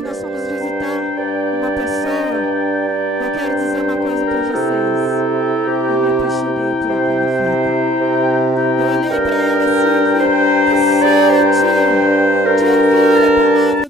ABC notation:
X:1
M:4/4
L:1/16
Q:1/4=53
K:Gm
V:1 name="Flute"
z2 b4 b4 b4 b2 | b2 b4 b4 b4 b2 | b12 b4 |]
V:2 name="Oboe"
z2 g4 g4 g4 g2 | g2 g4 g4 g4 g2 | g12 g2 a2 |]
V:3 name="Clarinet"
c4 d3 e d4 c3 B | A4 G3 z c6 z2 | B4 c3 d c4 B4 |]
V:4 name="French horn"
z2 D4 D4 D4 D2 | =E2 E4 E4 E4 E2 | D12 D4 |]
V:5 name="Bassoon" clef=bass
G,,4 G,,4 G,,4 G,,4 | C,4 C,4 C,4 C,4 | G,,16 |]